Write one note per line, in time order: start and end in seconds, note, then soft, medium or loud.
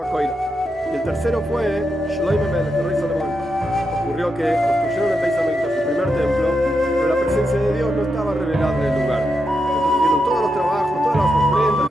0.00 1.03 C2 medium
0.00 0.86 E4 soft
0.00 0.25 G4 medium
0.00 1.10 C5 medium
0.00 0.68 F#5 medium
0.05 0.26 A4 soft
0.25 0.59 G4 medium
0.47 0.67 A4 soft
0.66 0.98 G4 medium
0.66 1.07 E5 medium
0.86 1.07 E4 soft
1.05 2.28 D#1 medium
1.05 2.29 D#2 medium
1.05 3.22 D5 loud
1.26 1.60 D5 medium
1.46 1.80 G4 medium
1.66 2.01 D#4 medium
1.87 2.23 G4 medium
2.08 2.31 D5 medium
2.30 3.57 D2 medium
2.53 2.90 D5 medium
2.75 3.11 F4 medium
2.97 3.32 E4 medium
3.19 3.54 F4 medium
3.19 4.11 G5 loud
3.40 3.62 D5 medium
3.61 6.02 A#1 medium
3.81 4.15 D5 medium
4.01 4.35 F4 medium
4.22 4.56 D4 medium
4.42 4.76 F4 medium
4.42 4.86 F5 loud
4.63 4.96 D5 medium
4.83 5.16 F4 medium
4.83 5.66 E5 loud
5.04 5.25 G4 medium
5.23 5.57 F4 medium
5.42 5.64 G4 medium
5.63 5.97 F4 medium
5.63 6.05 D5 loud
5.85 6.06 D4 medium
6.05 7.24 C#2 medium
6.05 8.08 C5 loud
6.25 6.58 C5 medium
6.45 6.78 F4 medium
6.65 6.99 C#4 medium
6.86 7.19 F4 medium
7.06 7.27 C5 medium
7.27 8.52 C2 medium
7.47 7.82 C5 medium
7.69 8.03 D#4 medium
7.89 8.24 D4 medium
8.10 8.46 D#4 medium
8.32 8.55 C5 medium
8.54 11.09 D2 medium
8.54 9.48 E5 loud
8.77 9.14 C#5 medium
8.99 9.36 F#4 medium
9.22 9.58 D4 medium
9.46 9.81 F#4 medium
9.46 10.32 B5 loud
9.67 10.01 C#5 medium
9.89 10.23 F#4 medium
10.10 10.31 G#4 medium
10.31 10.64 F#4 medium
10.31 11.14 A5 medium
10.52 10.72 G#4 medium
10.73 11.06 F#4 medium
10.93 11.14 D4 medium
11.13 11.88 D2 medium
11.13 11.55 B5 loud
11.37 11.69 B4 medium
11.53 11.88 D6 loud
11.57 11.88 G4 medium
11.77 11.88 D4 medium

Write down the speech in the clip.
a Koirach. Y el tercero fue Melech, el rey Salomón. Ocurrió que construyeron el Beis Hamikdash, el primer templo, pero la presencia de Dios no estaba revelada en el lugar. Entonces hicieron todos los trabajos, todas las ofrendas,